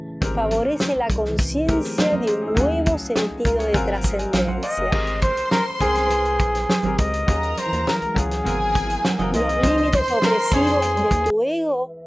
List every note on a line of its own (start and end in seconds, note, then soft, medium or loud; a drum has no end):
0.21 0.60 G#1 loud
0.21 1.31 G#3 medium
0.21 1.32 C4 medium
0.21 1.32 G4 medium
0.21 1.33 A#4 medium
0.21 kick medium
0.21 closed hi-hat medium
0.21 muted conga soft
0.51 closed hi-hat medium
0.51 muted conga medium
0.66 0.72 C2 soft
0.80 snare loud
0.80 closed hi-hat medium
0.80 high conga medium
0.96 1.01 C2 medium
1.10 1.80 C2 medium
1.10 kick medium
1.10 closed hi-hat medium
1.25 snare soft
1.39 kick medium
1.39 closed hi-hat medium
1.67 2.50 G#3 medium
1.67 2.51 C4 medium
1.67 1.98 G4 medium
1.67 1.99 A#4 medium
1.67 kick medium
1.67 closed hi-hat medium
1.67 muted conga soft
1.84 snare soft
1.98 2.12 C5 soft
1.98 2.12 F5 medium
1.98 snare loud
1.98 closed hi-hat medium
1.98 high conga medium
2.12 2.27 A#4 medium
2.12 2.27 D#5 medium
2.12 high conga medium
2.27 2.42 G4 soft
2.27 2.41 C5 medium
2.27 closed hi-hat medium
2.41 2.70 D#4 medium
2.41 2.57 G#4 medium
2.55 2.96 D#2 loud
2.55 3.66 F#3 medium
2.55 3.67 C#4 medium
2.55 3.16 F4 medium
2.55 3.14 G#4 medium
2.55 kick medium
2.55 closed hi-hat medium
2.55 muted conga soft
2.86 kick medium
2.86 closed hi-hat medium
2.86 muted conga medium
3.02 3.08 C#2 soft
3.16 3.44 D#4 soft
3.16 3.44 G#4 medium
3.16 snare loud
3.16 closed hi-hat medium
3.16 high conga medium
3.31 3.37 C#2 soft
3.45 3.71 C#2 medium
3.45 3.60 F4 medium
3.45 3.59 A#4 medium
3.45 3.73 A#5 medium
3.45 kick medium
3.45 closed hi-hat medium
3.45 low conga medium
3.59 3.88 G#4 soft
3.59 3.88 C#5 medium
3.59 closed hi-hat soft
3.73 4.26 G#1 medium
3.73 4.01 F#3 medium
3.73 4.02 C4 medium
3.73 4.02 F4 medium
3.73 4.03 A#4 medium
3.73 4.02 G#5 medium
3.73 kick medium
3.73 closed hi-hat medium
3.73 muted conga soft
3.73 low conga medium
4.03 kick medium
4.03 closed hi-hat medium
4.03 muted conga soft
4.18 4.47 D#5 soft
4.18 4.47 G#5 medium
4.18 closed hi-hat medium
4.33 4.59 A#1 medium
4.33 4.61 F5 medium
4.33 snare medium
4.33 closed hi-hat medium
4.33 high conga medium
4.47 4.62 C5 soft
4.47 4.62 F#5 medium
4.47 high conga medium
4.62 4.77 C5 soft
4.62 4.76 D#5 medium
4.62 5.18 D#5 medium
4.62 4.77 F5 medium
4.62 closed hi-hat medium
4.77 4.91 F#1 medium
4.77 4.92 A#4 medium
4.77 5.06 D#5 medium
4.91 5.31 G#1 loud
4.91 5.74 G#3 medium
4.91 5.75 C4 medium
4.91 5.75 G4 medium
4.91 5.76 A#4 medium
4.91 6.95 C5 medium
4.91 6.95 C6 loud
4.91 kick medium
4.91 crash medium
4.91 muted conga soft
5.07 closed hi-hat soft
5.22 5.50 C5 medium
5.22 kick medium
5.22 closed hi-hat medium
5.22 muted conga medium
5.37 5.43 C2 soft
5.37 closed hi-hat medium
5.51 5.65 A#4 medium
5.51 snare medium
5.51 high conga medium
5.79 6.41 C2 medium
5.79 6.76 G#3 medium
5.79 6.77 C4 medium
5.79 6.95 G#4 medium
5.79 6.78 A#4 medium
5.79 6.77 G5 medium
5.79 kick medium
5.79 closed hi-hat medium
5.79 low conga medium
5.95 snare soft
5.95 closed hi-hat soft
6.10 closed hi-hat medium
6.10 muted conga soft
6.25 closed hi-hat soft
6.39 6.65 A#1 loud
6.39 kick medium
6.39 closed hi-hat medium
6.39 muted conga soft
6.55 snare soft
6.55 closed hi-hat medium
6.69 snare medium
6.69 high conga medium
6.83 6.97 G#1 medium
6.83 7.25 G#3 medium
6.83 7.25 C4 medium
6.83 7.26 G4 medium
6.83 7.26 A#4 medium
6.83 closed hi-hat soft
6.83 high conga medium
6.98 7.24 C#2 loud
6.98 7.60 D#5 medium
6.98 kick medium
6.98 closed hi-hat medium
7.13 closed hi-hat medium
7.27 7.54 D#2 loud
7.27 8.10 F#3 medium
7.27 8.10 C#4 medium
7.27 8.11 F4 medium
7.27 8.11 G#4 medium
7.27 8.15 A#4 medium
7.27 8.15 A#5 loud
7.27 kick medium
7.27 closed hi-hat medium
7.27 muted conga soft
7.43 closed hi-hat soft
7.57 7.90 C5 medium
7.57 closed hi-hat medium
7.57 muted conga soft
7.73 7.85 D#2 medium
7.73 closed hi-hat medium
7.87 8.21 A#4 medium
7.87 snare medium
7.87 high conga medium
8.02 8.08 C#2 soft
8.02 closed hi-hat soft
8.14 8.42 C#2 medium
8.14 8.42 F#3 medium
8.14 8.45 C#4 medium
8.14 8.44 F4 medium
8.14 8.46 G#4 medium
8.14 kick medium
8.14 closed hi-hat medium
8.14 low conga medium
8.19 9.09 G#4 medium
8.31 snare soft
8.31 closed hi-hat soft
8.44 8.97 G#1 medium
8.44 9.14 F#3 medium
8.44 9.14 C4 medium
8.44 9.15 F4 medium
8.44 9.33 G#4 medium
8.44 9.15 A#4 medium
8.44 9.32 G#5 loud
8.44 closed hi-hat medium
8.44 low conga medium
8.75 kick medium
8.75 closed hi-hat medium
8.75 muted conga soft
8.90 closed hi-hat medium
9.05 9.19 A#4 medium
9.05 9.19 F#5 medium
9.05 snare medium
9.05 high conga medium
9.19 9.35 F#1 medium
9.19 9.60 F#3 medium
9.19 9.61 C4 medium
9.19 9.61 F4 medium
9.19 9.34 F#4 medium
9.19 9.62 A#4 medium
9.19 9.33 D#5 medium
9.19 closed hi-hat soft
9.19 high conga medium
9.33 9.60 C2 medium
9.33 9.48 D#4 medium
9.33 9.48 C5 medium
9.33 9.97 D#5 loud
9.33 closed hi-hat medium
9.49 9.77 C4 soft
9.49 9.77 G#4 medium
9.49 closed hi-hat medium
9.62 10.02 C#2 loud
9.62 10.45 F3 medium
9.62 10.46 C#4 medium
9.62 10.46 D#4 medium
9.62 11.30 C5 medium
9.62 10.47 C5 medium
9.62 11.30 C6 loud
9.62 kick medium
9.62 closed hi-hat medium
9.62 muted conga soft
9.78 closed hi-hat soft
9.92 10.26 C5 medium
9.92 kick medium
9.92 closed hi-hat medium
9.92 muted conga medium
10.08 10.13 F2 soft
10.08 closed hi-hat medium
10.22 10.55 A#4 medium
10.22 snare medium
10.22 high conga medium
10.51 11.03 F2 medium
10.51 11.30 F3 medium
10.51 11.30 C#4 medium
10.51 11.30 D#4 medium
10.51 11.30 G#4 medium
10.51 11.30 C#5 medium
10.51 kick medium
10.51 closed hi-hat medium
10.51 low conga medium
10.67 snare soft
10.67 closed hi-hat soft
10.82 closed hi-hat medium
10.97 closed hi-hat soft
11.11 11.30 D#2 medium
11.11 kick medium
11.11 closed hi-hat medium
11.11 muted conga soft
11.26 closed hi-hat medium